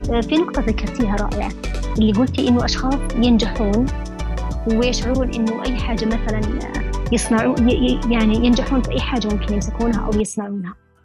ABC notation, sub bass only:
X:1
M:4/4
L:1/16
Q:"Swing 16ths" 1/4=94
K:D
V:1 name="Sub bass" clef=bass
D,,,2 z E,,,3 D,,,4 F,,,3 z3 | D,,,6 F,,,3 z A,,,3 D,,, D,,,2- | D,,,2 z E,,,3 D,,,4 F,,,3 z3 | D,,,6 F,,,3 z A,,,3 D,,, D,,,2 |]